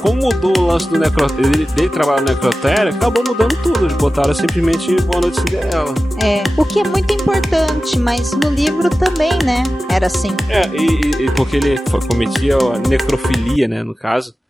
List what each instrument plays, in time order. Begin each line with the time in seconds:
Already playing: ambient pad C4 G4 C5 D#6
0.06 synth arpeggio sound C4, kick, closed hi-hat, low bongo, shaker
0.21 shaker
0.30 sub bass C2, synth arpeggio sound G4, snare, closed hi-hat
0.45 closed hi-hat, low bongo, low conga
0.55 synth arpeggio sound C4, finger snap, kick, snare, closed hi-hat, shaker
0.69 sub bass C2, synth arpeggio sound C4, snare, shaker
0.80 closed hi-hat, low bongo, low conga
0.94 synth arpeggio sound G4, low conga, shaker
1.04 sub bass G1, kick, closed hi-hat, shaker
1.19 synth arpeggio sound C4, finger snap, cross-stick, closed hi-hat, low bongo, shaker
1.28 synth arpeggio sound C4, closed hi-hat
1.43 sub bass C2, cross-stick, closed hi-hat, shaker
1.54 synth arpeggio sound G4, finger snap, kick, snare, closed hi-hat, low bongo, shaker
1.68 shaker
1.78 sub bass A#1, synth arpeggio sound C4, closed hi-hat
1.93 synth arpeggio sound C4, low bongo, shaker
2.03 closed hi-hat, shaker
2.17 synth arpeggio sound G4, cross-stick, shaker
2.27 sub bass C2, snare, closed hi-hat, low bongo
2.42 synth arpeggio sound C4, snare, low conga, shaker
2.52 synth arpeggio sound C4, finger snap, snare, open hi-hat, shaker
2.67 sub bass C2, snare, low bongo, shaker
2.76 synth arpeggio sound G4, closed hi-hat, low conga
2.91 snare, low conga, shaker
3.01 sub bass C2, synth arpeggio sound C4, closed hi-hat, low bongo, shaker
3.16 synth arpeggio sound C4, finger snap, closed hi-hat, shaker
3.26 synth arpeggio sound C4, closed hi-hat
3.40 sub bass C2, synth arpeggio sound C4, cross-stick, low bongo, shaker
3.50 finger snap, closed hi-hat, shaker
3.65 shaker
3.75 sub bass C2, synth arpeggio sound C4, cross-stick, snare, closed hi-hat, low bongo
3.89 synth arpeggio sound D#4, closed hi-hat, shaker
3.99 synth arpeggio sound C4, kick, closed hi-hat, shaker
4.14 synth arpeggio sound C4, shaker
4.24 sub bass C2, snare, closed hi-hat, low bongo
4.39 synth arpeggio sound G4, closed hi-hat, low conga
4.48 finger snap, kick, snare, closed hi-hat, shaker
4.58 ambient pad C6
4.63 sub bass C2, synth arpeggio sound C4, snare, low bongo, shaker
4.73 synth arpeggio sound C4, closed hi-hat, low conga
4.88 low conga, shaker
4.98 sub bass G1, synth arpeggio sound G4, kick, closed hi-hat, low bongo, shaker
5.12 finger snap, cross-stick, closed hi-hat, shaker
5.23 synth arpeggio sound C4, closed hi-hat
5.37 sub bass C2, synth arpeggio sound C4, cross-stick, closed hi-hat, low bongo, shaker
5.47 finger snap, kick, snare, closed hi-hat, shaker
5.62 synth arpeggio sound G4, shaker
5.72 sub bass A#1, closed hi-hat, low bongo
5.86 synth arpeggio sound C4, shaker
5.96 synth arpeggio sound C4, kick, closed hi-hat, shaker
6.11 low bongo, shaker
6.21 sub bass C2, synth arpeggio sound G4, snare, closed hi-hat
6.35 snare, low conga, shaker
6.45 synth arpeggio sound C4, finger snap, kick, snare, open hi-hat, low bongo, shaker
6.60 sub bass C2, synth arpeggio sound C4, snare, shaker
6.70 closed hi-hat, low conga
6.85 synth arpeggio sound G4, snare, low bongo, low conga, shaker
6.95 sub bass G1, kick, closed hi-hat, shaker
7.09 synth arpeggio sound C4, finger snap, closed hi-hat, shaker
7.19 synth arpeggio sound C4, closed hi-hat, low bongo
7.34 sub bass C2, cross-stick, shaker
7.43 synth arpeggio sound G4, finger snap, kick, snare, closed hi-hat, shaker
7.58 snare, low bongo, shaker
7.68 sub bass A#1, synth arpeggio sound C4, cross-stick, snare, closed hi-hat
7.83 synth arpeggio sound C4, shaker
7.93 kick, closed hi-hat, low bongo, shaker
8.08 synth arpeggio sound G4, shaker
8.17 sub bass C2, snare, closed hi-hat
8.32 synth arpeggio sound C4, closed hi-hat, low bongo, low conga
8.42 synth arpeggio sound C4, finger snap, kick, snare, closed hi-hat, shaker
8.57 sub bass C2, snare, shaker
8.67 synth arpeggio sound G4, closed hi-hat, low bongo, low conga
8.81 low conga, shaker
8.91 sub bass G1, synth arpeggio sound C4, kick, closed hi-hat, shaker
9.06 synth arpeggio sound C4, finger snap, cross-stick, closed hi-hat, low bongo, shaker
9.16 closed hi-hat
9.30 sub bass C2, synth arpeggio sound G4, cross-stick, closed hi-hat, shaker
9.40 finger snap, kick, snare, closed hi-hat, low bongo, shaker
9.55 synth arpeggio sound C4, shaker
9.65 sub bass A#1, synth arpeggio sound C4, closed hi-hat
9.80 low bongo, shaker
9.90 synth arpeggio sound G4, kick, closed hi-hat, shaker
10.04 shaker
10.14 sub bass C2, synth arpeggio sound C4, snare, closed hi-hat, low bongo
10.29 synth arpeggio sound C4, snare, low conga, shaker
10.39 finger snap, kick, snare, open hi-hat, shaker
10.54 sub bass C2, synth arpeggio sound G4, snare, low bongo, shaker
10.63 closed hi-hat, low conga
10.77 synth arpeggio sound C4, snare, low conga, shaker
10.88 sub bass G1, synth arpeggio sound C4, kick, closed hi-hat, low bongo, shaker
11.03 finger snap, closed hi-hat, shaker
11.13 synth arpeggio sound G4, closed hi-hat
11.27 sub bass C2, cross-stick, low bongo, shaker
11.37 synth arpeggio sound C4, finger snap, kick, snare, closed hi-hat, shaker
11.52 synth arpeggio sound C4, snare, shaker
11.61 sub bass A#1, cross-stick, snare, closed hi-hat, low bongo
11.76 synth arpeggio sound G4, shaker
11.86 kick, closed hi-hat, shaker
12.01 synth arpeggio sound C4, shaker
12.10 sub bass C2, snare, closed hi-hat, low bongo
12.26 synth arpeggio sound C4, closed hi-hat, low conga
12.35 synth arpeggio sound G4, finger snap, kick, snare, closed hi-hat, shaker
12.45 ambient pad A#5
12.50 sub bass C2, snare, low bongo, shaker
12.60 synth arpeggio sound C4, closed hi-hat, low conga
12.75 low conga, shaker
12.84 sub bass G1, synth arpeggio sound C4, kick, closed hi-hat, low bongo, shaker
12.99 synth arpeggio sound G4, finger snap, cross-stick, closed hi-hat, shaker
13.09 closed hi-hat
13.24 sub bass C2, synth arpeggio sound C4, cross-stick, closed hi-hat, low bongo, shaker
13.34 finger snap, kick, snare, closed hi-hat, shaker
13.49 synth arpeggio sound C4, shaker